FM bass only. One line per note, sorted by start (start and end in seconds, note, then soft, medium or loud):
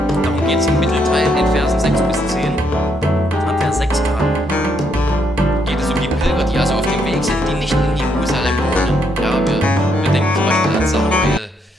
0.00 0.18 A1 medium
0.24 0.65 E2 loud
0.67 1.35 D2 medium
1.41 1.68 A1 medium
1.70 1.84 A1 medium
1.85 2.53 G1 medium
2.57 2.99 D2 medium
3.02 3.70 F2 medium
3.76 4.03 A#1 medium
4.05 4.19 C2 medium
4.20 4.88 D#2 medium
4.94 5.34 A#1 loud
5.38 6.06 A1 medium
6.11 6.38 D2 medium
6.40 6.54 A1 medium
6.55 7.23 G1 medium
7.27 7.68 E1 medium
7.71 8.39 A1 medium
8.44 8.72 D2 loud
8.74 8.88 A1 medium
8.88 9.56 G1 medium
9.62 10.03 G2 loud
10.06 10.74 G2 medium
10.79 11.20 D2 loud
11.23 11.38 G1 medium